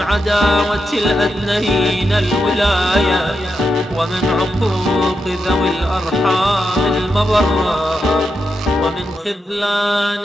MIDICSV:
0, 0, Header, 1, 4, 480
1, 0, Start_track
1, 0, Key_signature, -2, "minor"
1, 0, Tempo, 317125
1, 1109, Time_signature, 4, 2, 24, 8
1, 13899, End_track
2, 0, Start_track
2, 0, Title_t, "Transistor combo organ"
2, 0, Program_c, 0, 18
2, 616, Note_on_c, 0, 62, 76
2, 628, Note_on_c, 0, 67, 67
2, 636, Note_on_c, 0, 70, 85
2, 958, Note_off_c, 0, 62, 0
2, 964, Note_off_c, 0, 67, 0
2, 968, Note_off_c, 0, 70, 0
2, 1581, Note_on_c, 0, 62, 78
2, 1583, Note_on_c, 0, 66, 68
2, 1589, Note_on_c, 0, 69, 83
2, 1920, Note_off_c, 0, 62, 0
2, 1921, Note_off_c, 0, 66, 0
2, 1924, Note_off_c, 0, 69, 0
2, 2526, Note_on_c, 0, 62, 78
2, 2535, Note_on_c, 0, 66, 73
2, 2538, Note_on_c, 0, 69, 87
2, 2873, Note_off_c, 0, 62, 0
2, 2877, Note_off_c, 0, 66, 0
2, 2879, Note_off_c, 0, 69, 0
2, 3490, Note_on_c, 0, 62, 77
2, 3497, Note_on_c, 0, 67, 71
2, 3500, Note_on_c, 0, 70, 85
2, 3835, Note_off_c, 0, 62, 0
2, 3839, Note_off_c, 0, 67, 0
2, 3840, Note_off_c, 0, 70, 0
2, 4459, Note_on_c, 0, 62, 81
2, 4468, Note_on_c, 0, 67, 67
2, 4470, Note_on_c, 0, 70, 86
2, 4800, Note_off_c, 0, 62, 0
2, 4805, Note_off_c, 0, 67, 0
2, 4805, Note_off_c, 0, 70, 0
2, 5429, Note_on_c, 0, 62, 80
2, 5437, Note_on_c, 0, 66, 73
2, 5446, Note_on_c, 0, 69, 84
2, 5766, Note_off_c, 0, 62, 0
2, 5770, Note_off_c, 0, 66, 0
2, 5774, Note_off_c, 0, 69, 0
2, 6389, Note_on_c, 0, 62, 72
2, 6400, Note_on_c, 0, 66, 74
2, 6400, Note_on_c, 0, 69, 82
2, 6727, Note_off_c, 0, 62, 0
2, 6732, Note_off_c, 0, 66, 0
2, 6732, Note_off_c, 0, 69, 0
2, 7349, Note_on_c, 0, 62, 80
2, 7350, Note_on_c, 0, 67, 68
2, 7356, Note_on_c, 0, 70, 81
2, 7687, Note_off_c, 0, 62, 0
2, 7688, Note_off_c, 0, 67, 0
2, 7691, Note_off_c, 0, 70, 0
2, 8299, Note_on_c, 0, 62, 82
2, 8300, Note_on_c, 0, 67, 70
2, 8311, Note_on_c, 0, 70, 87
2, 8643, Note_off_c, 0, 62, 0
2, 8644, Note_off_c, 0, 67, 0
2, 8649, Note_off_c, 0, 70, 0
2, 9257, Note_on_c, 0, 62, 74
2, 9263, Note_on_c, 0, 66, 69
2, 9266, Note_on_c, 0, 69, 85
2, 9602, Note_off_c, 0, 62, 0
2, 9606, Note_off_c, 0, 66, 0
2, 9607, Note_off_c, 0, 69, 0
2, 10230, Note_on_c, 0, 62, 76
2, 10231, Note_on_c, 0, 66, 72
2, 10238, Note_on_c, 0, 69, 88
2, 10569, Note_off_c, 0, 62, 0
2, 10569, Note_off_c, 0, 66, 0
2, 10573, Note_off_c, 0, 69, 0
2, 11182, Note_on_c, 0, 62, 76
2, 11190, Note_on_c, 0, 67, 77
2, 11199, Note_on_c, 0, 70, 87
2, 11525, Note_off_c, 0, 62, 0
2, 11529, Note_off_c, 0, 67, 0
2, 11533, Note_off_c, 0, 70, 0
2, 12148, Note_on_c, 0, 67, 71
2, 12149, Note_on_c, 0, 62, 77
2, 12158, Note_on_c, 0, 69, 88
2, 12487, Note_off_c, 0, 62, 0
2, 12487, Note_off_c, 0, 67, 0
2, 12492, Note_off_c, 0, 69, 0
2, 13106, Note_on_c, 0, 62, 78
2, 13113, Note_on_c, 0, 67, 72
2, 13121, Note_on_c, 0, 70, 88
2, 13445, Note_off_c, 0, 62, 0
2, 13449, Note_off_c, 0, 67, 0
2, 13453, Note_off_c, 0, 70, 0
2, 13899, End_track
3, 0, Start_track
3, 0, Title_t, "Upright bass"
3, 0, Program_c, 1, 32
3, 148, Note_on_c, 1, 38, 79
3, 532, Note_off_c, 1, 38, 0
3, 626, Note_on_c, 1, 38, 82
3, 1011, Note_off_c, 1, 38, 0
3, 1105, Note_on_c, 1, 38, 83
3, 1490, Note_off_c, 1, 38, 0
3, 1589, Note_on_c, 1, 33, 83
3, 1972, Note_off_c, 1, 33, 0
3, 2068, Note_on_c, 1, 33, 82
3, 2452, Note_off_c, 1, 33, 0
3, 2548, Note_on_c, 1, 33, 87
3, 2932, Note_off_c, 1, 33, 0
3, 3036, Note_on_c, 1, 31, 92
3, 3417, Note_off_c, 1, 31, 0
3, 3513, Note_on_c, 1, 38, 90
3, 3895, Note_off_c, 1, 38, 0
3, 3993, Note_on_c, 1, 38, 85
3, 4376, Note_off_c, 1, 38, 0
3, 4455, Note_on_c, 1, 38, 82
3, 4845, Note_off_c, 1, 38, 0
3, 4941, Note_on_c, 1, 38, 86
3, 5328, Note_off_c, 1, 38, 0
3, 5439, Note_on_c, 1, 33, 86
3, 5820, Note_off_c, 1, 33, 0
3, 5910, Note_on_c, 1, 33, 85
3, 6295, Note_off_c, 1, 33, 0
3, 6385, Note_on_c, 1, 33, 80
3, 6772, Note_off_c, 1, 33, 0
3, 6868, Note_on_c, 1, 31, 89
3, 7254, Note_off_c, 1, 31, 0
3, 7358, Note_on_c, 1, 38, 82
3, 7740, Note_off_c, 1, 38, 0
3, 7825, Note_on_c, 1, 38, 86
3, 8213, Note_off_c, 1, 38, 0
3, 8304, Note_on_c, 1, 38, 84
3, 8693, Note_off_c, 1, 38, 0
3, 8785, Note_on_c, 1, 38, 86
3, 9173, Note_off_c, 1, 38, 0
3, 9278, Note_on_c, 1, 33, 86
3, 9662, Note_off_c, 1, 33, 0
3, 9748, Note_on_c, 1, 33, 83
3, 10136, Note_off_c, 1, 33, 0
3, 10233, Note_on_c, 1, 33, 84
3, 10618, Note_off_c, 1, 33, 0
3, 10713, Note_on_c, 1, 31, 90
3, 11098, Note_off_c, 1, 31, 0
3, 11195, Note_on_c, 1, 38, 88
3, 11579, Note_off_c, 1, 38, 0
3, 11672, Note_on_c, 1, 38, 82
3, 12057, Note_off_c, 1, 38, 0
3, 12154, Note_on_c, 1, 38, 82
3, 12538, Note_off_c, 1, 38, 0
3, 12634, Note_on_c, 1, 31, 85
3, 13017, Note_off_c, 1, 31, 0
3, 13107, Note_on_c, 1, 38, 84
3, 13493, Note_off_c, 1, 38, 0
3, 13594, Note_on_c, 1, 38, 82
3, 13899, Note_off_c, 1, 38, 0
3, 13899, End_track
4, 0, Start_track
4, 0, Title_t, "Drums"
4, 153, Note_on_c, 9, 63, 32
4, 155, Note_on_c, 9, 74, 70
4, 305, Note_off_c, 9, 63, 0
4, 306, Note_off_c, 9, 74, 0
4, 631, Note_on_c, 9, 73, 67
4, 632, Note_on_c, 9, 63, 79
4, 782, Note_off_c, 9, 73, 0
4, 784, Note_off_c, 9, 63, 0
4, 882, Note_on_c, 9, 73, 66
4, 1034, Note_off_c, 9, 73, 0
4, 1114, Note_on_c, 9, 74, 65
4, 1117, Note_on_c, 9, 63, 33
4, 1265, Note_off_c, 9, 74, 0
4, 1268, Note_off_c, 9, 63, 0
4, 1585, Note_on_c, 9, 63, 77
4, 1596, Note_on_c, 9, 73, 65
4, 1736, Note_off_c, 9, 63, 0
4, 1747, Note_off_c, 9, 73, 0
4, 1834, Note_on_c, 9, 73, 66
4, 1985, Note_off_c, 9, 73, 0
4, 2070, Note_on_c, 9, 63, 34
4, 2077, Note_on_c, 9, 74, 65
4, 2221, Note_off_c, 9, 63, 0
4, 2228, Note_off_c, 9, 74, 0
4, 2549, Note_on_c, 9, 63, 72
4, 2555, Note_on_c, 9, 73, 71
4, 2700, Note_off_c, 9, 63, 0
4, 2706, Note_off_c, 9, 73, 0
4, 2793, Note_on_c, 9, 73, 68
4, 2944, Note_off_c, 9, 73, 0
4, 3034, Note_on_c, 9, 63, 33
4, 3036, Note_on_c, 9, 74, 65
4, 3186, Note_off_c, 9, 63, 0
4, 3188, Note_off_c, 9, 74, 0
4, 3509, Note_on_c, 9, 73, 68
4, 3516, Note_on_c, 9, 63, 73
4, 3660, Note_off_c, 9, 73, 0
4, 3667, Note_off_c, 9, 63, 0
4, 3760, Note_on_c, 9, 73, 61
4, 3912, Note_off_c, 9, 73, 0
4, 3995, Note_on_c, 9, 63, 33
4, 4001, Note_on_c, 9, 74, 67
4, 4146, Note_off_c, 9, 63, 0
4, 4152, Note_off_c, 9, 74, 0
4, 4470, Note_on_c, 9, 63, 79
4, 4484, Note_on_c, 9, 73, 68
4, 4621, Note_off_c, 9, 63, 0
4, 4635, Note_off_c, 9, 73, 0
4, 4720, Note_on_c, 9, 73, 65
4, 4872, Note_off_c, 9, 73, 0
4, 4954, Note_on_c, 9, 63, 35
4, 4970, Note_on_c, 9, 74, 66
4, 5106, Note_off_c, 9, 63, 0
4, 5122, Note_off_c, 9, 74, 0
4, 5435, Note_on_c, 9, 73, 66
4, 5438, Note_on_c, 9, 63, 71
4, 5586, Note_off_c, 9, 73, 0
4, 5590, Note_off_c, 9, 63, 0
4, 5678, Note_on_c, 9, 73, 63
4, 5829, Note_off_c, 9, 73, 0
4, 5916, Note_on_c, 9, 74, 64
4, 5924, Note_on_c, 9, 63, 34
4, 6067, Note_off_c, 9, 74, 0
4, 6075, Note_off_c, 9, 63, 0
4, 6395, Note_on_c, 9, 63, 74
4, 6396, Note_on_c, 9, 73, 64
4, 6546, Note_off_c, 9, 63, 0
4, 6548, Note_off_c, 9, 73, 0
4, 6633, Note_on_c, 9, 73, 68
4, 6784, Note_off_c, 9, 73, 0
4, 6872, Note_on_c, 9, 74, 61
4, 6883, Note_on_c, 9, 63, 35
4, 7024, Note_off_c, 9, 74, 0
4, 7034, Note_off_c, 9, 63, 0
4, 7347, Note_on_c, 9, 63, 71
4, 7355, Note_on_c, 9, 73, 67
4, 7499, Note_off_c, 9, 63, 0
4, 7506, Note_off_c, 9, 73, 0
4, 7593, Note_on_c, 9, 73, 68
4, 7745, Note_off_c, 9, 73, 0
4, 7837, Note_on_c, 9, 74, 64
4, 7839, Note_on_c, 9, 63, 34
4, 7988, Note_off_c, 9, 74, 0
4, 7990, Note_off_c, 9, 63, 0
4, 8316, Note_on_c, 9, 73, 69
4, 8317, Note_on_c, 9, 63, 78
4, 8468, Note_off_c, 9, 73, 0
4, 8469, Note_off_c, 9, 63, 0
4, 8566, Note_on_c, 9, 73, 63
4, 8717, Note_off_c, 9, 73, 0
4, 8794, Note_on_c, 9, 63, 31
4, 8809, Note_on_c, 9, 74, 62
4, 8946, Note_off_c, 9, 63, 0
4, 8960, Note_off_c, 9, 74, 0
4, 9276, Note_on_c, 9, 63, 73
4, 9286, Note_on_c, 9, 73, 67
4, 9427, Note_off_c, 9, 63, 0
4, 9437, Note_off_c, 9, 73, 0
4, 9526, Note_on_c, 9, 73, 66
4, 9678, Note_off_c, 9, 73, 0
4, 9758, Note_on_c, 9, 63, 33
4, 9768, Note_on_c, 9, 74, 69
4, 9910, Note_off_c, 9, 63, 0
4, 9919, Note_off_c, 9, 74, 0
4, 10238, Note_on_c, 9, 73, 69
4, 10242, Note_on_c, 9, 63, 82
4, 10389, Note_off_c, 9, 73, 0
4, 10393, Note_off_c, 9, 63, 0
4, 10480, Note_on_c, 9, 73, 69
4, 10631, Note_off_c, 9, 73, 0
4, 10714, Note_on_c, 9, 63, 34
4, 10717, Note_on_c, 9, 74, 64
4, 10865, Note_off_c, 9, 63, 0
4, 10868, Note_off_c, 9, 74, 0
4, 11203, Note_on_c, 9, 63, 75
4, 11204, Note_on_c, 9, 73, 67
4, 11354, Note_off_c, 9, 63, 0
4, 11355, Note_off_c, 9, 73, 0
4, 11447, Note_on_c, 9, 73, 64
4, 11599, Note_off_c, 9, 73, 0
4, 11685, Note_on_c, 9, 74, 63
4, 11690, Note_on_c, 9, 63, 32
4, 11836, Note_off_c, 9, 74, 0
4, 11842, Note_off_c, 9, 63, 0
4, 12168, Note_on_c, 9, 73, 70
4, 12174, Note_on_c, 9, 63, 74
4, 12319, Note_off_c, 9, 73, 0
4, 12325, Note_off_c, 9, 63, 0
4, 12405, Note_on_c, 9, 73, 68
4, 12556, Note_off_c, 9, 73, 0
4, 12647, Note_on_c, 9, 74, 61
4, 12648, Note_on_c, 9, 63, 34
4, 12799, Note_off_c, 9, 63, 0
4, 12799, Note_off_c, 9, 74, 0
4, 13120, Note_on_c, 9, 73, 68
4, 13122, Note_on_c, 9, 63, 74
4, 13271, Note_off_c, 9, 73, 0
4, 13273, Note_off_c, 9, 63, 0
4, 13354, Note_on_c, 9, 73, 65
4, 13506, Note_off_c, 9, 73, 0
4, 13595, Note_on_c, 9, 74, 66
4, 13601, Note_on_c, 9, 63, 33
4, 13746, Note_off_c, 9, 74, 0
4, 13753, Note_off_c, 9, 63, 0
4, 13899, End_track
0, 0, End_of_file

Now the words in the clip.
عداوة الأدنين الولاية ومن عقوق ذوي الأرحام المبرة ومن خذلان